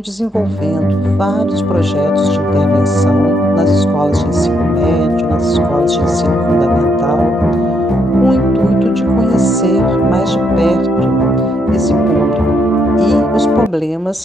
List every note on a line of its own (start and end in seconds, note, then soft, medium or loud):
0.34 0.43 G2 soft
0.34 4.08 G3 soft
0.34 4.08 B3 soft
0.34 4.08 D4 soft
0.34 4.08 D5 soft
0.58 0.66 G2 soft
0.81 0.89 G2 soft
1.04 1.12 G2 soft
1.52 1.60 G2 soft
1.76 1.84 G2 soft
2.22 2.30 G2 soft
2.47 2.55 G2 soft
2.71 2.79 G2 soft
2.94 3.02 G2 soft
3.42 3.50 G2 soft
3.66 3.74 G2 soft
4.11 4.20 D#2 soft
4.11 7.90 F3 soft
4.11 7.90 A#3 medium
4.11 7.90 F4 medium
4.11 7.90 D#5 medium
4.36 4.44 D#2 soft
4.60 4.68 D#2 soft
4.83 4.91 D#2 soft
5.31 5.39 D#2 soft
5.54 5.62 D#2 soft
6.02 6.10 D#2 soft
6.25 6.33 D#2 soft
6.48 6.56 D#2 soft
6.71 6.79 D#2 soft
7.19 7.27 D#2 soft
7.42 7.50 D#2 soft
7.89 7.97 C2 soft
7.89 11.68 G3 medium
7.89 11.68 C4 medium
7.89 11.68 E4 medium
7.89 11.68 E5 soft
8.13 8.21 C2 soft
8.36 8.44 C2 soft
8.60 8.68 C2 soft
9.07 9.15 C2 soft
9.31 9.39 C2 soft
9.79 9.87 C2 medium
10.03 10.11 C2 soft
10.26 10.34 C2 soft
10.50 10.58 C2 soft
10.97 11.05 C2 soft
11.20 11.28 C2 soft
11.67 11.76 D2 soft
11.67 13.66 A3 medium
11.67 13.66 D4 medium
11.67 13.66 F4 medium
11.67 13.66 D5 medium
11.91 11.99 D2 soft
12.15 12.23 D2 soft
12.39 12.47 D2 soft
12.86 12.94 D2 soft
13.10 13.18 D2 soft
13.57 13.65 D2 soft